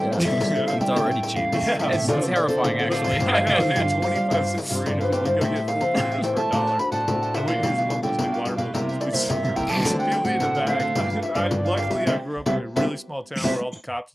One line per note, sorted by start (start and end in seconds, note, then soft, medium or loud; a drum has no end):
0.00 0.38 G3 medium
0.00 0.22 C4 soft
0.00 0.23 E4 medium
0.00 0.23 A4 medium
0.00 0.11 C5 soft
0.00 0.11 E5 soft
0.00 0.13 G5 medium
0.00 pandeiro soft
0.12 0.24 C5 medium
0.12 muted cavaquinho stroke soft
0.12 pandeiro medium
0.24 0.38 G3 medium
0.24 0.50 C4 soft
0.24 0.50 E4 medium
0.24 0.50 A4 medium
0.24 0.54 C5 soft
0.24 0.52 E5 medium
0.24 0.68 E5 medium
0.24 pandeiro soft
0.41 0.76 G3 medium
0.41 0.80 G3 soft
0.41 pandeiro medium
0.55 0.79 C4 medium
0.55 0.79 E4 medium
0.55 0.79 A4 medium
0.55 0.67 C5 soft
0.55 0.68 E5 soft
0.55 pandeiro soft
0.67 0.81 A4 medium
0.67 0.81 C5 medium
0.67 0.79 E5 medium
0.67 0.79 F5 medium
0.67 pandeiro medium
0.80 0.93 G3 medium
0.80 1.33 G3 medium
0.80 1.33 C#4 soft
0.80 1.33 E4 medium
0.80 0.95 C5 soft
0.80 0.94 E5 soft
0.80 1.37 G5 medium
0.80 pandeiro medium
0.96 1.49 A2 soft
0.96 1.32 A3 medium
0.96 1.09 E4 medium
0.96 1.10 A4 medium
0.96 1.10 C#5 medium
0.96 1.10 G5 medium
0.96 pandeiro medium
1.11 1.23 A4 soft
1.11 1.23 C#5 soft
1.11 1.24 G5 soft
1.11 pandeiro soft
1.23 muted cavaquinho stroke soft
1.23 pandeiro medium
1.36 1.49 E3 medium
1.36 1.75 G3 medium
1.36 1.75 C#4 medium
1.36 1.78 F5 medium
1.36 pandeiro soft
1.52 2.05 E3 medium
1.52 1.88 A3 medium
1.52 1.65 E4 medium
1.52 1.66 A4 medium
1.52 1.66 C#5 medium
1.52 1.65 G5 medium
1.52 pandeiro medium
1.67 1.79 A4 soft
1.67 1.79 C#5 soft
1.67 1.79 G5 soft
1.67 pandeiro soft
1.79 1.96 G3 soft
1.79 1.96 C#4 soft
1.79 1.92 E4 soft
1.79 1.96 E4 medium
1.79 1.93 A4 soft
1.79 1.92 C#5 soft
1.79 2.05 E5 medium
1.79 1.91 G5 soft
1.79 pandeiro medium
1.92 2.05 A2 medium
1.92 2.07 A4 soft
1.92 2.06 C#5 medium
1.92 2.06 G5 medium
1.92 pandeiro medium
2.08 2.31 D3 medium
2.08 2.61 D3 medium
2.08 2.34 C4 medium
2.08 2.21 F4 medium
2.08 2.34 F4 medium
2.08 2.34 A4 medium
2.08 2.21 A4 medium
2.08 2.22 C5 medium
2.08 2.21 D5 medium
2.08 pandeiro medium
2.22 2.34 A4 soft
2.22 2.35 C5 soft
2.22 2.35 D5 soft
2.22 pandeiro soft
2.35 2.49 D5 medium
2.35 muted cavaquinho stroke soft
2.35 pandeiro medium
2.47 2.60 D3 medium
2.47 2.72 C4 soft
2.47 2.73 F4 medium
2.47 2.73 A4 medium
2.47 2.76 A4 medium
2.47 2.89 C5 medium
2.47 2.76 C5 medium
2.47 2.75 D5 medium
2.47 pandeiro soft
2.64 3.17 A2 medium
2.64 3.03 D3 medium
2.64 pandeiro medium
2.78 3.15 C4 medium
2.78 3.15 F4 medium
2.78 3.16 A4 medium
2.78 2.90 A4 soft
2.78 2.91 C5 soft
2.78 2.91 D5 soft
2.78 pandeiro soft
2.90 3.04 F4 medium
2.90 3.04 A4 medium
2.90 3.03 C5 medium
2.90 3.02 D5 medium
2.90 4.56 F5 medium
2.90 pandeiro medium
3.03 3.16 A2 medium
3.03 3.18 A4 soft
3.03 3.18 C5 soft
3.03 3.17 D5 soft
3.03 pandeiro medium
3.19 3.55 G2 medium
3.19 3.72 G3 soft
3.19 3.32 D4 medium
3.19 3.45 D4 soft
3.19 3.46 F4 medium
3.19 3.32 G4 medium
3.19 3.46 C5 soft
3.19 3.33 C5 medium
3.19 3.32 F5 medium
3.19 pandeiro medium
3.33 3.45 G4 soft
3.33 3.46 C5 soft
3.33 3.46 F5 soft
3.33 pandeiro soft
3.46 muted cavaquinho stroke soft
3.46 pandeiro medium
3.59 3.72 D3 medium
3.59 3.97 D4 medium
3.59 3.98 F4 medium
3.59 3.98 C5 medium
3.59 pandeiro soft
3.75 4.10 G2 medium
3.75 4.28 D3 soft
3.75 3.87 D4 medium
3.75 3.88 G4 medium
3.75 3.88 C5 medium
3.75 3.88 F5 medium
3.75 pandeiro medium
3.89 4.01 G4 soft
3.89 4.01 C5 soft
3.89 4.02 F5 soft
3.89 pandeiro soft
4.01 4.15 D4 soft
4.01 4.25 D4 soft
4.01 4.26 F4 soft
4.01 4.15 G4 soft
4.01 4.14 C5 soft
4.01 4.26 C5 medium
4.01 4.13 F5 soft
4.01 pandeiro medium
4.14 4.27 G3 medium
4.14 4.29 G4 soft
4.14 4.29 C5 medium
4.14 4.28 F5 medium
4.14 pandeiro soft
4.30 4.54 G2 medium
4.30 4.83 G3 soft
4.30 4.43 D4 medium
4.30 4.57 D4 soft
4.30 4.57 F4 medium
4.30 4.43 G4 medium
4.30 4.57 C5 medium
4.30 4.44 C5 medium
4.30 4.43 F5 medium
4.30 pandeiro medium
4.44 4.56 G4 soft
4.44 4.56 C5 soft
4.44 4.57 F5 soft
4.44 pandeiro soft
4.57 muted cavaquinho stroke soft
4.57 pandeiro medium
4.69 4.82 G2 medium
4.69 4.95 D4 medium
4.69 4.95 F4 soft
4.69 4.98 G4 soft
4.69 4.98 C5 medium
4.69 4.95 C5 soft
4.69 4.97 F5 medium
4.69 pandeiro soft
4.86 5.21 G2 medium
4.86 5.39 D3 soft
4.86 4.99 D5 medium
4.86 pandeiro medium
5.00 5.24 D4 medium
5.00 5.24 F4 medium
5.00 5.11 G4 soft
5.00 5.27 B4 medium
5.00 5.12 C5 soft
5.00 5.24 C5 medium
5.00 5.12 F5 soft
5.00 pandeiro soft
5.12 5.25 D4 medium
5.12 5.26 G4 medium
5.12 5.25 C5 medium
5.12 5.24 F5 medium
5.12 pandeiro medium
5.25 5.38 G2 medium
5.25 5.78 E4 medium
5.25 5.78 G4 medium
5.25 5.40 G4 soft
5.25 5.43 C5 medium
5.25 5.78 C5 medium
5.25 5.40 C5 soft
5.25 5.39 F5 soft
5.25 pandeiro medium
5.41 5.77 A2 medium
5.41 5.94 A3 soft
5.41 5.54 A4 medium
5.41 5.54 C5 medium
5.41 5.70 E5 medium
5.41 5.55 E5 medium
5.41 5.54 G5 medium
5.41 pandeiro medium
5.55 5.67 C5 soft
5.55 5.68 E5 soft
5.55 5.68 G5 soft
5.55 pandeiro soft
5.68 6.23 F5 medium
5.68 muted cavaquinho stroke soft
5.68 pandeiro medium
5.81 5.94 E3 medium
5.81 6.19 G4 medium
5.81 6.19 C5 medium
5.81 pandeiro soft
5.97 6.32 A2 medium
5.97 6.49 E3 medium
5.97 6.10 A4 medium
5.97 6.10 C5 medium
5.97 6.10 E5 medium
5.97 6.10 G5 medium
5.97 pandeiro medium
6.11 6.23 C5 soft
6.11 6.23 E5 soft
6.11 6.24 G5 soft
6.11 pandeiro soft
6.23 6.49 E4 soft
6.23 6.50 G4 medium
6.23 6.36 A4 soft
6.23 6.37 C5 soft
6.23 6.50 C5 soft
6.23 6.36 E5 soft
6.23 6.36 G5 medium
6.23 6.35 G5 soft
6.23 pandeiro medium
6.36 6.49 A3 medium
6.36 6.51 C5 soft
6.36 6.51 E5 medium
6.36 6.50 G5 medium
6.36 6.81 A5 medium
6.36 pandeiro medium
6.52 6.76 A2 medium
6.52 7.05 A3 medium
6.52 6.65 D4 medium
6.52 6.69 D4 soft
6.52 6.69 F#4 medium
6.52 6.65 C5 medium
6.52 6.69 C5 medium
6.52 6.66 D5 medium
6.52 6.66 F#5 medium
6.52 pandeiro medium
6.67 6.79 C5 soft
6.67 6.79 D5 soft
6.67 6.79 F#5 soft
6.67 pandeiro soft
6.79 7.03 D4 soft
6.79 7.03 F#4 soft
6.79 7.04 C5 medium
6.79 6.92 B5 medium
6.79 muted cavaquinho stroke soft
6.79 pandeiro medium
6.92 7.04 A2 medium
6.92 7.21 C5 medium
6.92 7.20 D5 medium
6.92 7.19 F#5 medium
6.92 7.36 A5 medium
6.92 pandeiro soft
7.08 7.47 A2 medium
7.08 7.61 A3 medium
7.08 7.59 D4 medium
7.08 7.60 F#4 soft
7.08 7.60 C5 medium
7.08 pandeiro medium
7.22 7.34 C5 soft
7.22 7.35 D5 soft
7.22 7.35 F#5 soft
7.22 pandeiro soft
7.34 7.48 D4 medium
7.34 7.48 C5 medium
7.34 7.47 D5 medium
7.34 7.49 E5 medium
7.34 7.46 F#5 medium
7.34 pandeiro medium
7.47 7.60 A#2 medium
7.47 7.62 C5 soft
7.47 7.62 D5 soft
7.47 8.02 F5 medium
7.47 7.61 F#5 soft
7.47 pandeiro medium
7.63 7.98 B2 medium
7.63 8.16 B2 soft
7.63 8.01 G3 medium
7.63 7.76 D4 medium
7.63 8.01 D4 soft
7.63 8.01 F4 medium
7.63 7.76 G4 medium
7.63 7.77 B4 medium
7.63 7.76 F5 medium
7.63 pandeiro medium
7.78 7.89 G4 soft
7.78 7.90 B4 soft
7.78 7.90 F5 soft
7.78 pandeiro soft
7.90 muted cavaquinho stroke soft
7.90 pandeiro medium
8.03 8.15 D3 medium
8.03 8.41 G3 medium
8.03 8.42 D4 medium
8.03 8.42 F4 medium
8.03 8.42 G5 medium
8.03 pandeiro soft
8.18 8.54 B2 medium
8.18 8.71 B2 medium
8.18 8.31 D4 medium
8.18 8.32 G4 medium
8.18 8.32 B4 medium
8.18 8.31 F5 medium
8.18 pandeiro medium
8.32 8.44 G4 soft
8.32 8.45 B4 soft
8.32 8.45 F5 soft
8.32 pandeiro soft
8.45 8.62 G3 soft
8.45 8.58 D4 soft
8.45 8.62 D4 soft
8.45 8.63 F4 medium
8.45 8.59 G4 soft
8.45 8.57 B4 soft
8.45 8.56 F5 soft
8.45 pandeiro medium
8.57 8.71 B2 medium
8.57 8.73 G4 soft
8.57 8.72 B4 medium
8.57 8.71 F5 medium
8.57 pandeiro medium
8.73 9.27 C3 medium
8.73 8.98 C3 medium
8.73 9.11 G3 soft
8.73 9.11 A#3 soft
8.73 8.86 E4 medium
8.73 9.12 E4 medium
8.73 8.87 A#4 medium
8.73 8.87 C5 medium
8.73 8.87 E5 medium
8.73 pandeiro medium
8.88 9.00 A#4 soft
8.88 9.00 C5 soft
8.88 9.00 E5 soft
8.88 pandeiro soft
9.00 9.15 D5 medium
9.00 muted cavaquinho stroke soft
9.00 pandeiro medium
9.13 9.26 C3 medium
9.13 9.52 G3 soft
9.13 9.52 A#3 medium
9.13 9.52 E4 medium
9.13 9.42 A#4 medium
9.13 9.31 C5 medium
9.13 9.42 C5 soft
9.13 9.41 E5 medium
9.13 pandeiro soft
9.30 9.82 G2 medium
9.30 9.71 C3 medium
9.30 9.58 E5 medium
9.30 pandeiro medium
9.43 9.55 A#4 soft
9.43 9.56 C5 soft
9.43 9.56 E5 soft
9.43 pandeiro soft
9.56 9.73 G3 soft
9.56 9.73 A#3 soft
9.56 9.69 E4 medium
9.56 9.73 E4 medium
9.56 9.70 A#4 medium
9.56 9.69 C5 medium
9.56 9.68 E5 medium
9.56 9.71 G5 medium
9.56 pandeiro medium
9.69 9.82 G3 medium
9.69 9.84 A#4 soft
9.69 9.83 C5 soft
9.69 9.83 E5 soft
9.69 9.98 A5 medium
9.69 pandeiro medium
9.85 10.37 D3 medium
9.85 10.20 D3 medium
9.85 10.22 A3 medium
9.85 10.22 C4 medium
9.85 9.98 D4 medium
9.85 10.22 F#4 medium
9.85 9.98 A4 medium
9.85 9.98 C5 medium
9.85 9.98 F#5 medium
9.85 pandeiro medium
9.99 10.11 A4 soft
9.99 10.11 C5 soft
9.99 10.11 F#5 soft
9.99 10.26 G5 medium
9.99 pandeiro soft
10.12 muted cavaquinho stroke soft
10.12 pandeiro medium
10.24 10.37 A2 medium
10.24 10.62 A3 medium
10.24 10.63 C4 medium
10.24 10.63 F#4 medium
10.24 10.67 F#5 medium
10.24 pandeiro medium
10.40 10.93 A2 medium
10.40 10.76 D3 medium
10.40 10.53 D4 medium
10.40 10.53 A4 medium
10.40 10.54 C5 medium
10.40 10.53 F#5 medium
10.40 pandeiro medium
10.55 10.66 A4 soft
10.55 10.67 C5 soft
10.55 10.67 F#5 soft
10.55 pandeiro soft
10.66 10.91 A3 soft
10.66 10.91 C4 soft
10.66 10.80 D4 soft
10.66 10.91 F#4 soft
10.66 10.80 A4 soft
10.66 10.79 C5 soft
10.66 11.19 F5 loud
10.66 10.78 F#5 medium
10.66 pandeiro medium
10.79 10.93 D3 medium
10.79 10.94 A4 medium
10.79 10.94 C5 medium
10.79 10.93 F#5 medium
10.79 pandeiro medium
10.95 11.19 G2 medium
10.95 11.49 G3 medium
10.95 11.08 D4 medium
10.95 11.33 D4 soft
10.95 11.33 F4 medium
10.95 11.09 G4 medium
10.95 11.09 B4 medium
10.95 11.33 B4 medium
10.95 11.08 F5 medium
10.95 pandeiro medium
11.09 11.21 G4 soft
11.09 11.21 B4 soft
11.09 11.22 F5 soft
11.09 pandeiro soft
11.22 11.37 E5 medium
11.22 muted cavaquinho stroke soft
11.22 pandeiro medium
11.34 11.48 G2 medium
11.34 11.60 D4 soft
11.34 11.60 F4 medium
11.34 11.64 G4 medium
11.34 11.63 B4 medium
11.34 11.60 B4 medium
11.34 11.80 D5 medium
11.34 11.62 F5 medium
11.34 pandeiro medium
11.51 11.91 G2 medium
11.51 12.04 D3 medium
11.51 pandeiro medium
11.65 11.88 D4 medium
11.65 11.88 F4 medium
11.65 11.77 G4 soft
11.65 11.77 B4 soft
11.65 11.89 B4 medium
11.65 11.78 F5 soft
11.65 pandeiro soft
11.77 11.91 D4 medium
11.77 11.91 G4 medium
11.77 11.90 B4 medium
11.77 11.93 F5 medium
11.77 11.89 F5 medium
11.77 pandeiro medium
11.90 12.03 B2 medium
11.90 12.05 G3 medium
11.90 12.05 B3 medium
11.90 12.06 E4 soft
11.90 12.05 G4 soft
11.90 12.05 B4 soft
11.90 12.06 E5 medium
11.90 12.04 F5 soft
11.90 pandeiro medium
12.06 12.17 C3 medium
12.06 12.15 G3 medium
12.06 12.15 B3 medium
12.06 12.15 C4 medium
12.06 12.15 G4 medium
12.06 12.15 B4 medium
12.06 12.15 C5 medium
12.06 12.16 E5 medium
12.06 pandeiro medium
12.46 12.57 C3 medium
12.46 12.56 G3 medium
12.46 12.56 B3 medium
12.46 12.56 C4 medium
12.46 12.56 G4 medium
12.46 12.56 B4 loud
12.46 12.56 C5 medium
12.46 12.56 E5 medium
12.46 pandeiro medium
12.76 12.86 C3 medium
12.76 12.85 G3 medium
12.76 12.85 B3 medium
12.76 12.85 C4 medium
12.76 12.85 G4 medium
12.76 12.85 B4 medium
12.76 12.85 C5 medium
12.76 12.85 E5 medium
12.76 pandeiro medium
13.43 13.54 C3 medium
13.43 13.53 G3 medium
13.43 13.53 B3 medium
13.43 13.53 C4 medium
13.43 13.53 G4 medium
13.43 13.53 B4 medium
13.43 13.53 C5 medium
13.43 13.53 E5 medium
13.43 pandeiro medium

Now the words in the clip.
Yeah. almost, you know? it's already cheap. Yeah, it's so- terrifying, But- actually. I know they had twenty five cent burritos. We'd go get four burritos for a dollar, and we'd use them almost like water balloons. We'd people be in the back. I, I, luckily, I grew up in a really small town where all the cops